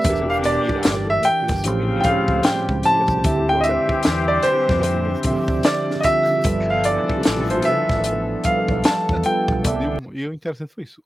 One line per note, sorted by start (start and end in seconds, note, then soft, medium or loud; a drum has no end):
0.00 1.29 E3 medium
0.00 0.25 E5 loud
0.04 0.56 E1 loud
0.04 1.63 E3 medium
0.04 1.22 E3 medium
0.04 1.63 D4 medium
0.04 1.22 D4 medium
0.04 1.29 D4 medium
0.04 6.40 G4 medium
0.04 1.22 G4 medium
0.04 1.29 G4 medium
0.04 1.30 A#4 medium
0.04 kick loud
0.04 closed hi-hat medium
0.30 0.35 F5 medium
0.44 1.06 D5 medium
0.44 closed hi-hat medium
0.69 muted fingered electric bass stroke soft
0.69 kick medium
0.83 1.17 G1 loud
0.83 snare loud
0.83 closed hi-hat medium
1.10 1.25 E5 loud
1.23 1.99 G5 loud
1.23 closed hi-hat medium
1.48 1.67 G1 loud
1.48 kick loud
1.48 snare soft
1.48 closed hi-hat soft
1.64 1.98 A1 loud
1.64 1.98 A2 medium
1.64 2.82 C#3 medium
1.64 3.23 C#3 medium
1.64 1.98 F3 medium
1.64 9.61 G3 medium
1.64 2.82 C4 medium
1.64 1.99 C#4 medium
1.64 2.82 F4 medium
1.64 1.99 G4 medium
1.64 1.99 C5 medium
1.64 closed hi-hat medium
2.01 2.70 A2 medium
2.01 2.70 F3 medium
2.01 2.46 F5 medium
2.01 2.05 G5 medium
2.01 closed hi-hat medium
2.05 2.13 C4 medium
2.05 2.71 G4 medium
2.05 2.71 C5 medium
2.05 muted fingered electric bass stroke soft
2.05 kick loud
2.12 2.74 C#4 medium
2.28 2.42 C#2 medium
2.28 kick medium
2.43 2.86 G5 medium
2.43 muted fingered electric bass stroke medium
2.43 snare loud
2.43 closed hi-hat medium
2.69 2.82 C#2 medium
2.69 kick medium
2.83 3.17 A2 medium
2.83 3.17 F3 medium
2.83 3.18 C#4 medium
2.83 3.18 G4 medium
2.83 3.18 C5 medium
2.83 3.46 A5 loud
2.83 closed hi-hat medium
3.08 3.22 C2 medium
3.08 kick medium
3.23 3.76 D2 loud
3.23 4.48 D3 medium
3.23 6.01 E3 medium
3.23 4.49 C4 medium
3.23 6.41 C4 medium
3.23 6.01 C4 medium
3.23 9.60 D4 medium
3.23 4.49 E4 medium
3.23 6.01 G4 medium
3.23 4.49 G4 medium
3.23 4.50 E5 medium
3.23 kick loud
3.23 closed hi-hat medium
3.49 3.59 G5 loud
3.61 3.65 D#5 medium
3.61 4.30 E5 medium
3.61 closed hi-hat medium
3.89 muted fingered electric bass stroke soft
3.89 kick medium
4.03 4.38 E2 medium
4.03 snare loud
4.03 closed hi-hat medium
4.28 4.44 D5 medium
4.43 5.67 C5 loud
4.43 closed hi-hat medium
4.69 5.14 F2 medium
4.69 kick loud
4.69 snare soft
4.83 closed hi-hat medium
5.23 5.90 D3 medium
5.23 5.91 F3 medium
5.23 5.91 C4 medium
5.23 5.91 G4 medium
5.23 5.92 E5 medium
5.23 muted fingered electric bass stroke soft
5.23 kick medium
5.23 closed hi-hat medium
5.48 5.62 D2 medium
5.48 kick medium
5.63 6.00 D5 medium
5.63 snare loud
5.63 closed hi-hat medium
5.91 snare soft
6.01 6.05 D#5 medium
6.01 6.71 E5 loud
6.01 kick medium
6.01 closed hi-hat medium
6.05 6.38 D3 medium
6.05 6.38 C4 medium
6.05 6.38 F4 medium
6.05 6.39 G4 medium
6.05 6.39 E5 medium
6.44 6.97 G1 loud
6.44 9.21 E3 medium
6.44 9.21 F3 medium
6.44 7.69 F3 medium
6.44 7.69 G3 medium
6.44 9.99 B3 medium
6.44 9.21 A4 medium
6.44 9.99 A4 medium
6.44 7.70 A4 medium
6.44 7.70 B4 medium
6.44 7.70 E5 medium
6.44 kick loud
6.44 closed hi-hat medium
6.70 6.85 F5 medium
6.84 7.45 D5 medium
6.84 closed hi-hat medium
7.09 muted fingered electric bass stroke soft
7.09 kick medium
7.23 snare loud
7.23 closed hi-hat medium
7.27 7.58 A1 loud
7.50 7.66 C5 medium
7.50 closed hi-hat soft
7.62 8.47 E5 loud
7.62 closed hi-hat medium
7.89 8.34 A1 medium
7.89 kick loud
7.89 snare soft
8.04 closed hi-hat medium
8.44 9.11 F3 medium
8.44 9.11 G3 medium
8.44 9.11 A4 medium
8.44 9.11 B4 medium
8.44 8.86 F5 medium
8.44 9.12 F5 medium
8.44 muted fingered electric bass stroke soft
8.44 kick medium
8.44 closed hi-hat medium
8.68 8.82 B1 medium
8.68 kick medium
8.84 9.22 A5 medium
8.84 snare loud
8.84 closed hi-hat medium
8.88 muted fingered electric bass stroke soft
9.09 9.22 E2 medium
9.09 kick medium
9.23 9.58 G3 medium
9.23 9.58 F4 medium
9.23 9.58 A4 medium
9.23 9.59 B4 medium
9.23 9.99 G5 medium
9.23 closed hi-hat medium
9.27 9.59 G5 medium
9.48 9.62 B1 medium
9.48 kick loud
9.64 9.99 C2 loud
9.64 9.99 C3 medium
9.64 9.99 E3 medium
9.64 9.99 B3 medium
9.64 9.99 D4 medium
9.64 9.99 G4 medium
9.64 9.99 A4 medium
9.64 9.99 D5 medium
9.64 9.99 E5 medium
9.64 kick loud
9.64 closed hi-hat medium